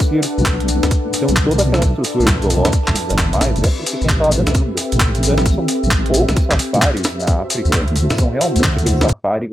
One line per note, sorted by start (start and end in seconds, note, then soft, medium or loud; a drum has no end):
0.00 5.12 D4 medium
0.00 3.60 A4 medium
0.00 5.12 B4 medium
0.00 7.23 B4 medium
0.00 3.60 D5 medium
0.00 1.15 E5 medium
0.00 1.57 F#5 medium
0.00 kick loud
0.00 closed hi-hat medium
0.00 maracas soft
0.23 open hi-hat loud
0.23 maracas medium
0.38 0.80 B1 medium
0.38 maracas soft
0.46 4.97 A5 medium
0.46 kick loud
0.46 clap loud
0.46 maracas soft
0.60 closed hi-hat soft
0.68 open hi-hat medium
0.68 maracas medium
0.83 0.90 D2 loud
0.83 snare medium
0.83 closed hi-hat medium
0.83 maracas soft
0.91 kick loud
0.91 closed hi-hat medium
0.91 maracas soft
1.13 open hi-hat loud
1.13 maracas medium
1.28 1.94 B1 loud
1.28 closed hi-hat medium
1.28 maracas soft
1.36 kick loud
1.36 clap loud
1.36 maracas soft
1.51 closed hi-hat medium
1.51 maracas soft
1.59 9.13 E5 medium
1.59 open hi-hat medium
1.59 maracas medium
1.74 snare medium
1.74 maracas soft
1.82 kick loud
1.82 closed hi-hat medium
1.82 maracas soft
2.04 open hi-hat loud
2.04 maracas medium
2.19 2.62 B1 loud
2.19 maracas soft
2.27 kick loud
2.27 clap loud
2.27 maracas medium
2.42 closed hi-hat soft
2.42 maracas soft
2.50 open hi-hat medium
2.50 maracas medium
2.65 2.72 D2 loud
2.65 snare medium
2.65 closed hi-hat medium
2.65 maracas soft
2.72 kick loud
2.72 closed hi-hat medium
2.72 maracas soft
2.88 2.95 B1 medium
2.88 kick medium
2.88 clap medium
2.95 open hi-hat loud
2.95 maracas medium
3.09 3.35 F#1 medium
3.09 closed hi-hat medium
3.09 maracas soft
3.18 kick loud
3.18 clap loud
3.18 snare soft
3.18 maracas soft
3.33 3.40 D2 loud
3.33 closed hi-hat medium
3.33 maracas soft
3.41 3.54 A1 loud
3.41 snare medium
3.41 open hi-hat medium
3.41 maracas medium
3.56 3.63 F#1 medium
3.56 closed hi-hat soft
3.56 maracas soft
3.64 8.61 C4 medium
3.64 7.24 C4 medium
3.64 7.24 G4 medium
3.64 kick loud
3.64 closed hi-hat medium
3.64 crash medium
3.64 maracas medium
3.87 open hi-hat loud
3.87 maracas medium
3.94 8.21 A4 medium
4.01 4.44 A1 loud
4.01 maracas soft
4.09 kick loud
4.09 clap loud
4.09 maracas soft
4.24 7.27 G5 medium
4.24 closed hi-hat soft
4.31 open hi-hat loud
4.31 maracas medium
4.47 4.54 C2 medium
4.47 snare medium
4.47 closed hi-hat medium
4.47 maracas soft
4.54 kick loud
4.54 closed hi-hat medium
4.54 maracas medium
4.77 open hi-hat loud
4.77 maracas medium
4.92 5.57 A1 loud
4.92 closed hi-hat medium
4.92 maracas soft
5.00 kick loud
5.00 clap loud
5.00 maracas soft
5.15 closed hi-hat medium
5.15 maracas soft
5.23 open hi-hat medium
5.23 maracas medium
5.38 snare medium
5.38 maracas soft
5.46 kick loud
5.46 closed hi-hat medium
5.46 maracas medium
5.68 open hi-hat loud
5.68 maracas medium
5.83 6.26 A1 loud
5.83 maracas soft
5.91 kick loud
5.91 clap loud
5.91 maracas soft
6.06 closed hi-hat soft
6.14 open hi-hat medium
6.14 maracas medium
6.28 6.36 C2 loud
6.28 snare medium
6.28 closed hi-hat medium
6.28 maracas soft
6.36 kick loud
6.36 closed hi-hat medium
6.36 maracas soft
6.51 6.58 A1 medium
6.51 kick medium
6.51 clap medium
6.59 open hi-hat loud
6.59 maracas loud
6.74 6.81 A2 medium
6.74 closed hi-hat medium
6.74 maracas soft
6.82 kick loud
6.82 clap loud
6.82 maracas medium
6.97 closed hi-hat soft
6.97 maracas soft
7.04 snare medium
7.04 open hi-hat medium
7.04 maracas medium
7.20 maracas soft
7.27 9.13 E4 medium
7.27 9.13 F#4 medium
7.27 9.13 A4 medium
7.27 9.13 C5 medium
7.27 kick loud
7.27 closed hi-hat medium
7.27 maracas soft
7.44 9.13 C5 medium
7.50 open hi-hat medium
7.50 maracas loud
7.65 8.08 D2 loud
7.65 maracas soft
7.73 kick loud
7.73 clap loud
7.73 maracas medium
7.82 9.13 F#5 medium
7.88 closed hi-hat soft
7.96 open hi-hat medium
7.96 maracas medium
8.10 8.17 F#2 medium
8.10 snare medium
8.10 closed hi-hat medium
8.10 maracas soft
8.18 kick loud
8.18 closed hi-hat medium
8.18 maracas medium
8.41 open hi-hat loud
8.41 maracas medium
8.56 9.13 D2 loud
8.56 closed hi-hat medium
8.56 maracas soft
8.64 kick loud
8.64 clap loud
8.79 closed hi-hat soft
8.79 maracas soft
8.86 open hi-hat medium
8.86 maracas medium
9.01 snare medium
9.01 maracas soft
9.08 kick loud
9.08 closed hi-hat medium
9.08 maracas soft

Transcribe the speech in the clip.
circo. Então, toda aquela estrutura de zoológico dos animais é porque tem aquela demanda. Tanto que são poucos safaris na África que são realmente aquele safari